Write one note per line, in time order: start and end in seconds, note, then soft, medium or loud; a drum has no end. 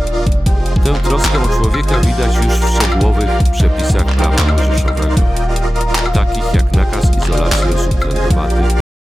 0.00 0.25 D#1 loud
0.00 0.26 F4 medium
0.00 0.26 A#4 medium
0.00 0.26 D5 medium
0.00 0.39 D5 loud
0.00 0.26 D#5 medium
0.00 0.26 F5 loud
0.07 closed hi-hat medium
0.27 0.84 F1 loud
0.27 kick loud
0.27 closed hi-hat soft
0.32 closed hi-hat medium
0.46 0.74 F4 medium
0.46 0.74 G#4 medium
0.46 0.74 C5 medium
0.46 0.74 D#5 medium
0.46 0.66 G5 loud
0.46 0.74 G5 loud
0.46 kick loud
0.46 closed hi-hat medium
0.66 closed hi-hat medium
0.76 1.42 F4 medium
0.76 1.42 G#4 medium
0.76 1.42 C5 medium
0.76 1.42 D#5 medium
0.76 1.42 F5 loud
0.76 0.95 G#5 loud
0.76 kick loud
0.85 1.24 F1 medium
0.85 closed hi-hat medium
0.96 clap soft
1.05 1.36 A#5 loud
1.05 closed hi-hat soft
1.10 closed hi-hat medium
1.25 1.43 G1 medium
1.25 clap loud
1.25 closed hi-hat medium
1.35 1.96 C6 loud
1.35 high woodblock medium
1.44 1.73 D#1 loud
1.44 2.01 F4 medium
1.44 2.01 G#4 medium
1.44 2.01 C5 medium
1.44 2.01 D#5 medium
1.44 2.01 G#5 loud
1.44 closed hi-hat medium
1.64 kick medium
1.64 closed hi-hat medium
1.74 2.02 G1 medium
1.74 high woodblock medium
1.83 closed hi-hat soft
1.88 closed hi-hat medium
1.94 high woodblock medium
2.03 3.42 A#1 loud
2.03 2.31 F4 medium
2.03 2.31 G4 medium
2.03 2.31 A#4 medium
2.03 2.31 D5 medium
2.03 2.34 F5 loud
2.03 2.31 G5 loud
2.03 kick loud
2.03 closed hi-hat medium
2.03 crash medium
2.23 closed hi-hat medium
2.33 3.39 F4 loud
2.33 3.39 G4 medium
2.33 3.39 A#4 medium
2.33 3.39 D5 medium
2.33 3.39 F5 loud
2.33 2.52 G5 loud
2.42 closed hi-hat medium
2.62 2.81 A#5 loud
2.62 closed hi-hat medium
2.67 closed hi-hat medium
2.81 clap loud
2.81 closed hi-hat medium
2.92 3.61 F5 loud
2.92 high woodblock medium
3.01 kick loud
3.01 closed hi-hat medium
3.21 closed hi-hat medium
3.40 3.98 C2 loud
3.40 kick loud
3.40 closed hi-hat soft
3.45 closed hi-hat medium
3.60 3.87 D#4 medium
3.60 3.87 A#4 medium
3.60 3.87 C5 medium
3.60 3.87 D5 medium
3.60 3.91 D#5 loud
3.60 3.87 G5 loud
3.60 kick loud
3.60 closed hi-hat medium
3.79 closed hi-hat medium
3.90 5.15 D#4 loud
3.90 5.15 A#4 medium
3.90 5.15 C5 medium
3.90 5.15 D5 medium
3.90 5.15 F5 loud
3.90 4.09 G5 loud
3.90 kick loud
3.99 4.37 C2 medium
3.99 closed hi-hat medium
4.09 clap soft
4.19 4.38 G5 loud
4.19 closed hi-hat medium
4.24 closed hi-hat medium
4.38 4.60 D2 medium
4.38 clap loud
4.38 closed hi-hat medium
4.49 5.09 D#5 loud
4.49 high woodblock medium
4.58 5.16 C2 medium
4.58 closed hi-hat medium
4.78 kick medium
4.78 closed hi-hat medium
4.88 high woodblock medium
4.97 closed hi-hat soft
5.02 closed hi-hat medium
5.17 6.56 D#1 loud
5.17 5.44 F4 medium
5.17 5.44 A#4 medium
5.17 5.44 D5 medium
5.17 5.44 D#5 medium
5.17 5.48 F5 loud
5.17 5.44 G5 loud
5.17 kick loud
5.17 closed hi-hat medium
5.37 closed hi-hat medium
5.47 6.53 F4 loud
5.47 6.53 A#4 medium
5.47 6.53 D5 medium
5.47 6.53 D#5 medium
5.47 6.53 F5 loud
5.47 5.66 G5 loud
5.56 closed hi-hat medium
5.76 6.07 A#5 loud
5.76 closed hi-hat medium
5.81 closed hi-hat medium
5.95 clap loud
5.95 closed hi-hat medium
6.05 6.66 F5 loud
6.05 high woodblock medium
6.15 kick loud
6.15 closed hi-hat medium
6.35 closed hi-hat medium
6.54 7.12 F1 loud
6.54 kick loud
6.54 closed hi-hat soft
6.59 closed hi-hat medium
6.74 7.01 F4 loud
6.74 7.01 G#4 medium
6.74 7.01 C5 medium
6.74 7.01 D#5 medium
6.74 7.01 G5 loud
6.74 6.93 G5 loud
6.74 kick loud
6.74 closed hi-hat medium
6.93 closed hi-hat medium
7.03 7.70 F4 medium
7.03 7.70 G#4 medium
7.03 7.70 C5 medium
7.03 7.70 D#5 medium
7.03 7.23 F5 loud
7.03 7.70 F5 loud
7.03 kick loud
7.13 7.51 F1 medium
7.13 closed hi-hat medium
7.23 clap soft
7.32 7.64 D5 loud
7.32 closed hi-hat soft
7.38 closed hi-hat medium
7.52 7.73 G1 medium
7.52 clap loud
7.52 closed hi-hat medium
7.62 8.23 C5 loud
7.62 high woodblock medium
7.71 8.29 F1 medium
7.71 8.28 F4 medium
7.71 8.28 G#4 medium
7.71 8.28 C5 medium
7.71 8.28 D#5 medium
7.71 8.28 G#5 loud
7.71 closed hi-hat medium
7.91 kick medium
7.91 closed hi-hat medium
8.02 high woodblock medium
8.11 closed hi-hat soft
8.16 closed hi-hat medium
8.30 8.80 A#1 loud
8.30 8.58 F4 medium
8.30 8.58 G4 medium
8.30 8.58 A#4 medium
8.30 8.58 D5 medium
8.30 8.62 F5 loud
8.30 8.58 G5 loud
8.30 kick loud
8.30 closed hi-hat medium
8.50 closed hi-hat medium
8.60 8.80 F4 loud
8.60 8.80 G4 medium
8.60 8.80 A#4 medium
8.60 8.80 D5 medium
8.60 8.80 F5 loud
8.60 8.80 G5 loud
8.70 closed hi-hat medium